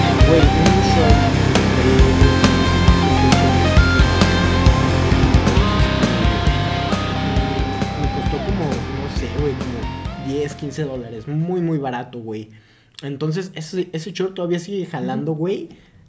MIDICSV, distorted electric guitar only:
0, 0, Header, 1, 2, 480
1, 0, Start_track
1, 0, Key_signature, -3, "minor"
1, 0, Tempo, 448096
1, 217, Time_signature, 4, 2, 24, 8
1, 15959, End_track
2, 0, Start_track
2, 0, Title_t, "Distorted electric guitar"
2, 0, Program_c, 0, 30
2, 0, Note_on_c, 0, 36, 84
2, 0, Note_on_c, 0, 43, 96
2, 0, Note_on_c, 0, 48, 95
2, 196, Note_off_c, 0, 36, 0
2, 207, Note_off_c, 0, 43, 0
2, 208, Note_off_c, 0, 48, 0
2, 209, Note_on_c, 0, 36, 93
2, 220, Note_on_c, 0, 43, 96
2, 221, Note_on_c, 0, 48, 108
2, 435, Note_off_c, 0, 36, 0
2, 439, Note_off_c, 0, 43, 0
2, 447, Note_off_c, 0, 48, 0
2, 447, Note_on_c, 0, 36, 89
2, 452, Note_on_c, 0, 43, 89
2, 460, Note_on_c, 0, 48, 100
2, 685, Note_off_c, 0, 36, 0
2, 696, Note_off_c, 0, 43, 0
2, 697, Note_off_c, 0, 48, 0
2, 698, Note_on_c, 0, 36, 99
2, 709, Note_on_c, 0, 43, 98
2, 709, Note_on_c, 0, 48, 105
2, 926, Note_off_c, 0, 36, 0
2, 930, Note_off_c, 0, 43, 0
2, 939, Note_on_c, 0, 36, 101
2, 943, Note_on_c, 0, 43, 108
2, 945, Note_off_c, 0, 48, 0
2, 957, Note_on_c, 0, 48, 113
2, 1168, Note_off_c, 0, 36, 0
2, 1170, Note_off_c, 0, 43, 0
2, 1178, Note_off_c, 0, 48, 0
2, 1180, Note_on_c, 0, 36, 88
2, 1182, Note_on_c, 0, 43, 93
2, 1191, Note_on_c, 0, 48, 84
2, 1411, Note_off_c, 0, 36, 0
2, 1414, Note_off_c, 0, 48, 0
2, 1418, Note_off_c, 0, 43, 0
2, 1424, Note_on_c, 0, 36, 87
2, 1427, Note_on_c, 0, 48, 91
2, 1431, Note_on_c, 0, 43, 85
2, 1658, Note_off_c, 0, 36, 0
2, 1665, Note_off_c, 0, 43, 0
2, 1671, Note_on_c, 0, 36, 105
2, 1672, Note_off_c, 0, 48, 0
2, 1677, Note_on_c, 0, 43, 117
2, 1685, Note_on_c, 0, 48, 114
2, 1884, Note_off_c, 0, 36, 0
2, 1893, Note_off_c, 0, 48, 0
2, 1894, Note_off_c, 0, 43, 0
2, 1897, Note_on_c, 0, 36, 84
2, 1905, Note_on_c, 0, 48, 96
2, 1907, Note_on_c, 0, 43, 92
2, 2119, Note_off_c, 0, 36, 0
2, 2123, Note_off_c, 0, 48, 0
2, 2124, Note_off_c, 0, 43, 0
2, 2136, Note_on_c, 0, 41, 91
2, 2139, Note_on_c, 0, 48, 102
2, 2151, Note_on_c, 0, 53, 97
2, 2359, Note_off_c, 0, 48, 0
2, 2363, Note_off_c, 0, 41, 0
2, 2367, Note_on_c, 0, 41, 91
2, 2371, Note_off_c, 0, 53, 0
2, 2372, Note_on_c, 0, 48, 89
2, 2375, Note_on_c, 0, 53, 91
2, 2593, Note_off_c, 0, 48, 0
2, 2598, Note_off_c, 0, 41, 0
2, 2602, Note_on_c, 0, 41, 96
2, 2605, Note_on_c, 0, 48, 96
2, 2609, Note_off_c, 0, 53, 0
2, 2613, Note_on_c, 0, 53, 92
2, 2828, Note_off_c, 0, 48, 0
2, 2833, Note_off_c, 0, 41, 0
2, 2837, Note_on_c, 0, 41, 107
2, 2841, Note_on_c, 0, 48, 115
2, 2845, Note_off_c, 0, 53, 0
2, 2849, Note_on_c, 0, 53, 124
2, 3056, Note_off_c, 0, 41, 0
2, 3068, Note_off_c, 0, 48, 0
2, 3069, Note_on_c, 0, 41, 86
2, 3071, Note_off_c, 0, 53, 0
2, 3080, Note_on_c, 0, 48, 96
2, 3084, Note_on_c, 0, 53, 105
2, 3302, Note_off_c, 0, 41, 0
2, 3305, Note_off_c, 0, 48, 0
2, 3307, Note_off_c, 0, 53, 0
2, 3315, Note_on_c, 0, 41, 89
2, 3318, Note_on_c, 0, 48, 93
2, 3320, Note_on_c, 0, 53, 98
2, 3527, Note_off_c, 0, 41, 0
2, 3535, Note_off_c, 0, 48, 0
2, 3540, Note_on_c, 0, 41, 94
2, 3546, Note_off_c, 0, 53, 0
2, 3548, Note_on_c, 0, 48, 107
2, 3559, Note_on_c, 0, 53, 121
2, 3774, Note_off_c, 0, 41, 0
2, 3775, Note_off_c, 0, 48, 0
2, 3780, Note_off_c, 0, 53, 0
2, 3787, Note_on_c, 0, 41, 87
2, 3788, Note_on_c, 0, 48, 92
2, 3793, Note_on_c, 0, 53, 101
2, 4020, Note_off_c, 0, 48, 0
2, 4021, Note_off_c, 0, 41, 0
2, 4031, Note_off_c, 0, 53, 0
2, 4033, Note_on_c, 0, 48, 99
2, 4034, Note_on_c, 0, 41, 96
2, 4044, Note_on_c, 0, 53, 107
2, 4273, Note_off_c, 0, 41, 0
2, 4277, Note_off_c, 0, 48, 0
2, 4283, Note_off_c, 0, 53, 0
2, 4285, Note_on_c, 0, 41, 88
2, 4290, Note_on_c, 0, 48, 87
2, 4296, Note_on_c, 0, 53, 93
2, 4502, Note_off_c, 0, 48, 0
2, 4504, Note_off_c, 0, 41, 0
2, 4511, Note_off_c, 0, 53, 0
2, 4514, Note_on_c, 0, 48, 91
2, 4517, Note_on_c, 0, 41, 90
2, 4524, Note_on_c, 0, 53, 95
2, 4753, Note_off_c, 0, 41, 0
2, 4761, Note_off_c, 0, 48, 0
2, 4766, Note_on_c, 0, 41, 98
2, 4767, Note_off_c, 0, 53, 0
2, 4774, Note_on_c, 0, 48, 107
2, 4779, Note_on_c, 0, 53, 116
2, 4996, Note_off_c, 0, 41, 0
2, 5005, Note_off_c, 0, 48, 0
2, 5009, Note_on_c, 0, 41, 81
2, 5014, Note_off_c, 0, 53, 0
2, 5017, Note_on_c, 0, 48, 82
2, 5027, Note_on_c, 0, 53, 88
2, 5218, Note_off_c, 0, 41, 0
2, 5231, Note_off_c, 0, 48, 0
2, 5231, Note_on_c, 0, 41, 91
2, 5234, Note_off_c, 0, 53, 0
2, 5244, Note_on_c, 0, 48, 94
2, 5247, Note_on_c, 0, 53, 92
2, 5472, Note_off_c, 0, 41, 0
2, 5476, Note_off_c, 0, 48, 0
2, 5481, Note_off_c, 0, 53, 0
2, 5485, Note_on_c, 0, 41, 95
2, 5488, Note_on_c, 0, 48, 111
2, 5494, Note_on_c, 0, 53, 110
2, 5712, Note_off_c, 0, 41, 0
2, 5722, Note_off_c, 0, 48, 0
2, 5725, Note_on_c, 0, 41, 89
2, 5727, Note_off_c, 0, 53, 0
2, 5735, Note_on_c, 0, 48, 86
2, 5740, Note_on_c, 0, 53, 91
2, 5947, Note_off_c, 0, 41, 0
2, 5951, Note_off_c, 0, 48, 0
2, 5954, Note_off_c, 0, 53, 0
2, 5975, Note_on_c, 0, 36, 91
2, 5981, Note_on_c, 0, 43, 99
2, 5982, Note_on_c, 0, 48, 102
2, 6206, Note_off_c, 0, 36, 0
2, 6209, Note_off_c, 0, 43, 0
2, 6210, Note_on_c, 0, 36, 79
2, 6221, Note_off_c, 0, 48, 0
2, 6222, Note_on_c, 0, 43, 83
2, 6226, Note_on_c, 0, 48, 85
2, 6440, Note_off_c, 0, 36, 0
2, 6441, Note_off_c, 0, 43, 0
2, 6445, Note_on_c, 0, 36, 74
2, 6452, Note_off_c, 0, 48, 0
2, 6454, Note_on_c, 0, 43, 82
2, 6456, Note_on_c, 0, 48, 84
2, 6692, Note_off_c, 0, 43, 0
2, 6697, Note_off_c, 0, 36, 0
2, 6701, Note_on_c, 0, 36, 88
2, 6702, Note_off_c, 0, 48, 0
2, 6705, Note_on_c, 0, 43, 82
2, 6706, Note_on_c, 0, 48, 92
2, 6918, Note_off_c, 0, 36, 0
2, 6925, Note_off_c, 0, 43, 0
2, 6931, Note_on_c, 0, 36, 84
2, 6935, Note_off_c, 0, 48, 0
2, 6938, Note_on_c, 0, 43, 90
2, 6947, Note_on_c, 0, 48, 89
2, 7162, Note_off_c, 0, 36, 0
2, 7172, Note_off_c, 0, 48, 0
2, 7174, Note_off_c, 0, 43, 0
2, 7174, Note_on_c, 0, 36, 74
2, 7185, Note_on_c, 0, 48, 90
2, 7187, Note_on_c, 0, 43, 78
2, 7392, Note_off_c, 0, 36, 0
2, 7401, Note_off_c, 0, 43, 0
2, 7405, Note_on_c, 0, 36, 79
2, 7406, Note_off_c, 0, 48, 0
2, 7414, Note_on_c, 0, 43, 92
2, 7419, Note_on_c, 0, 48, 89
2, 7652, Note_off_c, 0, 36, 0
2, 7655, Note_off_c, 0, 43, 0
2, 7657, Note_off_c, 0, 48, 0
2, 7665, Note_on_c, 0, 36, 81
2, 7668, Note_on_c, 0, 43, 74
2, 7670, Note_on_c, 0, 48, 86
2, 7878, Note_off_c, 0, 36, 0
2, 7884, Note_off_c, 0, 43, 0
2, 7890, Note_off_c, 0, 48, 0
2, 7891, Note_on_c, 0, 36, 86
2, 7897, Note_on_c, 0, 43, 96
2, 7903, Note_on_c, 0, 48, 101
2, 8129, Note_off_c, 0, 36, 0
2, 8140, Note_off_c, 0, 48, 0
2, 8141, Note_off_c, 0, 43, 0
2, 8142, Note_on_c, 0, 36, 77
2, 8153, Note_on_c, 0, 48, 87
2, 8154, Note_on_c, 0, 43, 82
2, 8359, Note_off_c, 0, 36, 0
2, 8368, Note_off_c, 0, 48, 0
2, 8372, Note_off_c, 0, 43, 0
2, 8372, Note_on_c, 0, 36, 82
2, 8381, Note_on_c, 0, 48, 87
2, 8385, Note_on_c, 0, 43, 85
2, 8606, Note_off_c, 0, 43, 0
2, 8607, Note_off_c, 0, 36, 0
2, 8612, Note_off_c, 0, 48, 0
2, 8618, Note_on_c, 0, 43, 78
2, 8620, Note_on_c, 0, 36, 83
2, 8625, Note_on_c, 0, 48, 86
2, 8846, Note_off_c, 0, 36, 0
2, 8857, Note_off_c, 0, 43, 0
2, 8859, Note_off_c, 0, 48, 0
2, 8859, Note_on_c, 0, 36, 75
2, 8869, Note_on_c, 0, 43, 84
2, 8872, Note_on_c, 0, 48, 89
2, 9094, Note_off_c, 0, 36, 0
2, 9100, Note_off_c, 0, 43, 0
2, 9107, Note_on_c, 0, 36, 79
2, 9109, Note_off_c, 0, 48, 0
2, 9113, Note_on_c, 0, 43, 87
2, 9122, Note_on_c, 0, 48, 85
2, 9327, Note_off_c, 0, 36, 0
2, 9332, Note_off_c, 0, 48, 0
2, 9335, Note_off_c, 0, 43, 0
2, 9339, Note_on_c, 0, 36, 77
2, 9345, Note_on_c, 0, 48, 87
2, 9347, Note_on_c, 0, 43, 86
2, 9571, Note_off_c, 0, 36, 0
2, 9571, Note_off_c, 0, 43, 0
2, 9581, Note_off_c, 0, 48, 0
2, 9584, Note_on_c, 0, 36, 72
2, 9584, Note_on_c, 0, 43, 78
2, 9594, Note_on_c, 0, 48, 77
2, 9797, Note_off_c, 0, 36, 0
2, 9797, Note_off_c, 0, 43, 0
2, 9802, Note_off_c, 0, 48, 0
2, 9830, Note_on_c, 0, 41, 80
2, 9832, Note_on_c, 0, 48, 88
2, 9834, Note_on_c, 0, 53, 92
2, 10056, Note_off_c, 0, 48, 0
2, 10057, Note_off_c, 0, 41, 0
2, 10061, Note_on_c, 0, 41, 70
2, 10065, Note_off_c, 0, 53, 0
2, 10069, Note_on_c, 0, 48, 82
2, 10070, Note_on_c, 0, 53, 82
2, 10291, Note_off_c, 0, 48, 0
2, 10296, Note_off_c, 0, 41, 0
2, 10300, Note_on_c, 0, 41, 81
2, 10304, Note_on_c, 0, 48, 81
2, 10308, Note_off_c, 0, 53, 0
2, 10313, Note_on_c, 0, 53, 85
2, 10525, Note_off_c, 0, 41, 0
2, 10525, Note_off_c, 0, 48, 0
2, 10529, Note_on_c, 0, 41, 82
2, 10537, Note_on_c, 0, 48, 77
2, 10545, Note_off_c, 0, 53, 0
2, 10550, Note_on_c, 0, 53, 93
2, 10768, Note_off_c, 0, 48, 0
2, 10772, Note_off_c, 0, 41, 0
2, 10776, Note_on_c, 0, 41, 87
2, 10781, Note_on_c, 0, 48, 83
2, 10786, Note_off_c, 0, 53, 0
2, 10790, Note_on_c, 0, 53, 91
2, 11009, Note_off_c, 0, 48, 0
2, 11011, Note_off_c, 0, 41, 0
2, 11015, Note_on_c, 0, 41, 79
2, 11022, Note_on_c, 0, 48, 72
2, 11026, Note_off_c, 0, 53, 0
2, 11031, Note_on_c, 0, 53, 79
2, 11265, Note_off_c, 0, 41, 0
2, 11265, Note_off_c, 0, 48, 0
2, 11270, Note_on_c, 0, 41, 71
2, 11278, Note_off_c, 0, 53, 0
2, 11278, Note_on_c, 0, 48, 83
2, 11282, Note_on_c, 0, 53, 89
2, 11489, Note_off_c, 0, 41, 0
2, 11493, Note_on_c, 0, 41, 79
2, 11497, Note_off_c, 0, 48, 0
2, 11504, Note_off_c, 0, 53, 0
2, 11508, Note_on_c, 0, 53, 89
2, 11509, Note_on_c, 0, 48, 72
2, 11718, Note_off_c, 0, 41, 0
2, 11726, Note_off_c, 0, 48, 0
2, 11729, Note_off_c, 0, 53, 0
2, 11731, Note_on_c, 0, 41, 75
2, 11739, Note_on_c, 0, 48, 93
2, 11742, Note_on_c, 0, 53, 91
2, 11945, Note_off_c, 0, 41, 0
2, 11953, Note_off_c, 0, 48, 0
2, 11958, Note_on_c, 0, 41, 71
2, 11962, Note_off_c, 0, 53, 0
2, 11966, Note_on_c, 0, 48, 80
2, 11975, Note_on_c, 0, 53, 76
2, 12202, Note_off_c, 0, 41, 0
2, 12205, Note_off_c, 0, 48, 0
2, 12208, Note_off_c, 0, 53, 0
2, 12215, Note_on_c, 0, 41, 75
2, 12218, Note_on_c, 0, 48, 77
2, 12221, Note_on_c, 0, 53, 87
2, 12443, Note_off_c, 0, 41, 0
2, 12448, Note_off_c, 0, 48, 0
2, 12456, Note_on_c, 0, 41, 76
2, 12458, Note_off_c, 0, 53, 0
2, 12461, Note_on_c, 0, 48, 79
2, 12471, Note_on_c, 0, 53, 77
2, 12667, Note_off_c, 0, 41, 0
2, 12676, Note_off_c, 0, 48, 0
2, 12680, Note_on_c, 0, 41, 77
2, 12683, Note_off_c, 0, 53, 0
2, 12689, Note_on_c, 0, 48, 86
2, 12696, Note_on_c, 0, 53, 93
2, 12905, Note_off_c, 0, 41, 0
2, 12917, Note_off_c, 0, 53, 0
2, 12918, Note_off_c, 0, 48, 0
2, 12918, Note_on_c, 0, 41, 73
2, 12930, Note_on_c, 0, 53, 85
2, 12931, Note_on_c, 0, 48, 78
2, 13152, Note_off_c, 0, 41, 0
2, 13159, Note_off_c, 0, 48, 0
2, 13165, Note_on_c, 0, 41, 67
2, 13166, Note_off_c, 0, 53, 0
2, 13172, Note_on_c, 0, 48, 79
2, 13179, Note_on_c, 0, 53, 77
2, 13388, Note_off_c, 0, 41, 0
2, 13391, Note_off_c, 0, 48, 0
2, 13400, Note_on_c, 0, 41, 67
2, 13404, Note_off_c, 0, 53, 0
2, 13404, Note_on_c, 0, 48, 77
2, 13417, Note_on_c, 0, 53, 74
2, 13631, Note_off_c, 0, 41, 0
2, 13633, Note_off_c, 0, 48, 0
2, 13640, Note_off_c, 0, 53, 0
2, 15959, End_track
0, 0, End_of_file